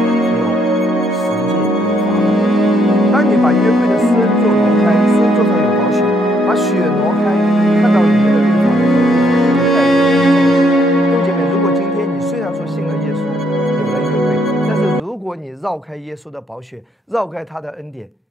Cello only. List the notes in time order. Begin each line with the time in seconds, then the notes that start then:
Already playing: A#3
1.60 G#3
3.36 B3
4.01 A#3
4.23 G#3
6.89 G#3
8.65 B3
9.55 C#4